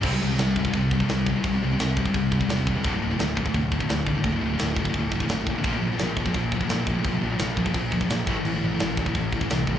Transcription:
<<
  \new Staff \with { instrumentName = "Distorted electric guitar" } { \clef bass \time 4/4 \key c \mixolydian \tempo 4 = 172 <c g c'>16 <c g>16 <c g>16 <c g>16 <c g>8 <c g>16 <c g>16 <c g>8 <c g>16 <c g>16 <c g>8 <c g>16 <c g>16 | <c g>16 <c g>16 <c g>16 <c g>16 <c g>8 <c g>16 <c g>16 <c g>8 <c g>16 <c g>16 <c g>8 <c g>16 <c g>16 | <d, a, d>16 <d, a,>16 <d, a,>16 <d, a,>16 <d, a,>8 <d, a,>16 <d, a,>16 <d, a,>8 <d, a,>16 <d, a,>16 <d, a,>8 <d, a,>16 <d, a,>16 | <d, a,>16 <d, a,>16 <d, a,>16 <d, a,>16 <d, a,>8 <d, a,>16 <d, a,>16 <d, a,>8 <d, a,>16 <d, a,>16 <d, a,>8 <d, a,>16 <d, a,>16 |
<bes, f bes>16 <bes, f>16 <bes, f>16 <bes, f>16 <bes, f>8 <bes, f>16 <bes, f>16 <bes, f>8 <bes, f>16 <bes, f>16 <bes, f>8 <bes, f>16 <bes, f>16 | <bes, f>16 <bes, f>16 <bes, f>16 <bes, f>16 <bes, f>8 <bes, f>16 <bes, f>16 <bes, f>8 <bes, f>16 <bes, f>16 <bes, f>8 <a, e a>16 <a, e>16 | <a, e>16 <a, e>16 <a, e>16 <a, e>16 <a, e>8 <a, e>16 <a, e>16 <a, e>8 <a, e>16 <a, e>16 <a, e>8 <a, e>16 r16 | }
  \new Staff \with { instrumentName = "Distorted electric guitar" } { \clef bass \time 4/4 \key c \mixolydian <c g c'>16 <c g>16 <c g>16 <c g>16 <c g>8 <c g>16 <c g>16 <c g>8 <c g>16 <c g>16 <c g>8 <c g>16 <c g>16 | <c g>16 <c g>16 <c g>16 <c g>16 <c g>8 <c g>16 <c g>16 <c g>8 <c g>16 <c g>16 <c g>8 <c g>16 <c g>16 | <d, a, d>16 <d, a,>16 <d, a,>16 <d, a,>16 <d, a,>8 <d, a,>16 <d, a,>16 <d, a,>8 <d, a,>16 <d, a,>16 <d, a,>8 <d, a,>16 <d, a,>16 | <d, a,>16 <d, a,>16 <d, a,>16 <d, a,>16 <d, a,>8 <d, a,>16 <d, a,>16 <d, a,>8 <d, a,>16 <d, a,>16 <d, a,>8 <d, a,>16 <d, a,>16 |
<bes, f bes>16 <bes, f>16 <bes, f>16 <bes, f>16 <bes, f>8 <bes, f>16 <bes, f>16 <bes, f>8 <bes, f>16 <bes, f>16 <bes, f>8 <bes, f>16 <bes, f>16 | <bes, f>16 <bes, f>16 <bes, f>16 <bes, f>16 <bes, f>8 <bes, f>16 <bes, f>16 <bes, f>8 <bes, f>16 <bes, f>16 <bes, f>8 <a, e a>16 <a, e>16 | <a, e>16 <a, e>16 <a, e>16 <a, e>16 <a, e>8 <a, e>16 <a, e>16 <a, e>8 <a, e>16 <a, e>16 <a, e>8 <a, e>16 r16 | }
  \new Staff \with { instrumentName = "Fingered electric bass" } { \clef bass \time 4/4 \key c \mixolydian c,8 c,8 c,4 c,4 c,4 | c,8 c,8 c,4 c,4 e,,4 | d,,8 d,,8 d,,4 d,,4 d,4 | d,,8 d,,8 d,,4 d,,4 a,,4 |
bes,,8 bes,,8 bes,,4 bes,,4 bes,4 | bes,,8 bes,,8 bes,,4 bes,,4 bes,8 a,,8 | a,,8 a,,8 a,,4 a,,4 c,4 | }
  \new DrumStaff \with { instrumentName = "Drums" } \drummode { \time 4/4 <cymc bd>4 <cymc sn>8 bd16 bd16 <cymc bd>8 bd16 bd16 <cymc sn>8 bd8 | <cymc bd>4 <cymc sn>8 bd16 bd16 <cymc bd>8 bd16 bd16 <cymc sn>8 bd8 | <cymc bd>4 <cymc sn>8 bd16 bd16 <cymc bd>8 bd16 bd16 <cymc sn>8 bd8 | <cymc bd>4 <cymc sn>8 bd16 bd16 <cymc bd>8 bd16 bd16 <cymc sn>8 bd8 |
<cymc bd>4 <cymc sn>8 bd16 bd16 <cymc bd>8 bd16 bd16 <cymc sn>8 bd8 | <cymc bd>4 <cymc sn>8 bd16 bd16 <cymc bd>8 bd16 bd16 <cymc sn>8 bd8 | cymc4 <cymc sn>8 bd16 bd16 <cymc bd>8 bd16 bd16 <cymc sn>8 bd8 | }
>>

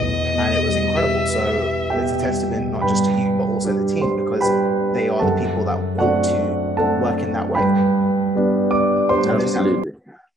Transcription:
<<
  \new Staff \with { instrumentName = "Violin" } { \time 3/4 \key e \minor \tempo 4 = 76 dis''4 e''4 r4 | \key g \major r2. | r2. | r2. | }
  \new Staff \with { instrumentName = "Grand piano" } { \time 3/4 \key e \minor r2 <g' e'' g''>4 | \key g \major <b' g'' b''>4. <c'' c'''>8 <b' g'' b''>4 | <a' fis'' a''>4 <fis' d'' fis''>4 <a' fis'' a''>4 | <b' g'' b''>4. <d'' d'''>8 <c'' c'''>4 | }
  \new Staff \with { instrumentName = "Grand piano" } { \time 3/4 \key e \minor \tuplet 3/2 { e,8 b,8 g8 g'8 b'8 g'8 b,8 g8 b,8 } | \key g \major g,4 <g d' g'>4 <g d' g'>4 | fis,4 <a c' d'>4 <a c' d'>4 | g,4 <g b d'>4 <g b d'>4 | }
>>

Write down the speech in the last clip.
and it was incredible. So it's a testament not just to you, but also the team because they are the people that want to work in that way. Absolutely.